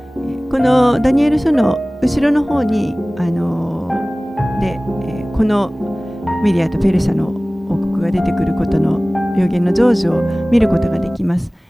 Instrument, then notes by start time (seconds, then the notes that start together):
grand piano
Already playing: C#2 A#3 C#4 F4 F#5 G#5
0.16 A#3 C#4 F4
0.59 C#2 F5
1.10 A#3 C#4 F4
1.54 D#5
2.02 A#3 C#4 F4
2.48 F2 F5
2.97 G#3 C4 F4
3.90 G#3 C4 F4 G5
4.37 C2 G#5
4.87 G#3 C4 F4
5.80 G#3 C4 F4
6.22 F2
6.27 A#5
6.75 G3 C#4 G4
7.69 G3 C#4 G4
8.17 F2 F5
8.68 G3 C#4 G4
9.15 G5
9.67 G3 C#4 G4
10.11 E2 C5
10.60 G3 C4 G4 E5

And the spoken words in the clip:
このダニエル書の後ろの方に、あので、このメディアとペルシャの王国が出てくることの予言の成就を見ることができます。